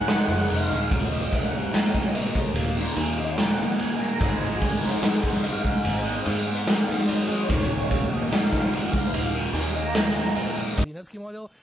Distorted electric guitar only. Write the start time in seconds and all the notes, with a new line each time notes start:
0.09 G#2 D#3 G#3
0.29 D#3 G#3
0.70 D#3 G#3
0.90 D#2 A#2 D#3
1.52 A#2 D#3
1.73 D#2 A#2
1.77 D#3
2.13 D#2 A#2 D#3
2.36 muted distorted electric guitar stroke
2.76 A#2 D#3
2.98 D#2 A#2 D#3
3.19 muted distorted electric guitar stroke
3.38 D#2 A#2 D#3
3.59 A#2 D#3
3.99 A#2 D#3
4.20 G#2 D#3 G#3
4.82 D#3 G#3
5.02 G#2 D#3
5.06 G#3
5.43 G#2 D#3 G#3
5.64 muted distorted electric guitar stroke
6.05 D#3 G#3
6.26 G#2 D#3 G#3
6.47 muted distorted electric guitar stroke
6.67 G#2 D#3 G#3
6.87 D#3 G#3
7.28 D#3 G#3
7.49 D#2 A#2 D#3
8.11 A#2 D#3
8.31 D#2 A#2 D#3
8.73 D#2 A#2 D#3
8.94 muted distorted electric guitar stroke
9.34 A#2 D#3
9.55 D#2 A#2 D#3
9.76 muted distorted electric guitar stroke
9.95 D#2 A#2 D#3
10.16 A#2 D#3
10.57 A#2 D#3
10.77 G#2 D#3